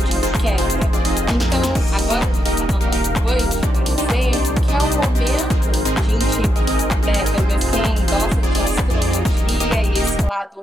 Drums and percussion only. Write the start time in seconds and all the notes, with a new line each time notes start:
0.00 cabasa
0.11 open hi-hat
0.23 closed hi-hat, cabasa
0.35 kick, clap, closed hi-hat, cabasa
0.46 closed hi-hat, cabasa
0.58 open hi-hat
0.70 closed hi-hat, cabasa
0.81 kick, closed hi-hat, cabasa
0.93 closed hi-hat, cabasa
1.05 open hi-hat
1.17 closed hi-hat, cabasa
1.28 kick, snare, clap, closed hi-hat, cabasa
1.40 snare, closed hi-hat, cabasa
1.52 open hi-hat
1.64 snare, closed hi-hat, cabasa
1.75 kick, closed hi-hat, crash, cabasa
1.87 closed hi-hat, cabasa
1.99 open hi-hat
2.10 closed hi-hat, cabasa
2.22 kick, clap, closed hi-hat, cabasa
2.34 closed hi-hat, cabasa
2.46 open hi-hat
2.57 closed hi-hat, cabasa
2.69 kick, closed hi-hat, cabasa
2.81 closed hi-hat, cabasa
2.92 open hi-hat
3.04 closed hi-hat, cabasa
3.16 kick, clap, closed hi-hat, cabasa
3.28 closed hi-hat, cabasa
3.39 open hi-hat
3.51 open hi-hat, cabasa
3.63 kick, closed hi-hat, cabasa
3.75 closed hi-hat, cabasa
3.86 open hi-hat
3.98 closed hi-hat, cabasa
4.10 kick, clap, closed hi-hat, cabasa
4.21 closed hi-hat, cabasa
4.33 open hi-hat
4.45 closed hi-hat, cabasa
4.56 kick, closed hi-hat, cabasa
4.68 closed hi-hat, cabasa
4.80 open hi-hat
4.92 closed hi-hat, cabasa
5.03 kick, clap, closed hi-hat, cabasa
5.15 closed hi-hat, cabasa
5.27 open hi-hat
5.39 closed hi-hat, cabasa
5.50 kick, closed hi-hat, cabasa
5.62 closed hi-hat, cabasa
5.74 open hi-hat
5.85 closed hi-hat, cabasa
5.97 kick, clap, closed hi-hat, cabasa
6.09 closed hi-hat, cabasa
6.21 open hi-hat
6.32 closed hi-hat, cabasa
6.44 kick, closed hi-hat, cabasa
6.56 closed hi-hat, cabasa
6.67 open hi-hat
6.79 closed hi-hat, cabasa
6.91 kick, clap, closed hi-hat, cabasa
7.03 closed hi-hat, cabasa
7.14 open hi-hat
7.26 open hi-hat, cabasa
7.38 kick, closed hi-hat, cabasa
7.50 closed hi-hat, cabasa
7.61 open hi-hat
7.73 closed hi-hat, cabasa
7.85 kick, clap, closed hi-hat, cabasa
7.96 open hi-hat, cabasa
8.08 open hi-hat
8.20 closed hi-hat, cabasa
8.31 kick, closed hi-hat, cabasa
8.43 closed hi-hat, cabasa
8.55 open hi-hat
8.67 closed hi-hat, cabasa
8.78 kick, clap, closed hi-hat, cabasa
8.90 closed hi-hat, cabasa
9.02 open hi-hat
9.13 closed hi-hat, cabasa
9.25 kick, closed hi-hat, cabasa
9.37 closed hi-hat, cabasa
9.49 open hi-hat
9.60 closed hi-hat, cabasa
9.72 kick, clap, closed hi-hat, cabasa
9.84 closed hi-hat, cabasa
9.95 open hi-hat
10.07 closed hi-hat, cabasa
10.19 kick, closed hi-hat, cabasa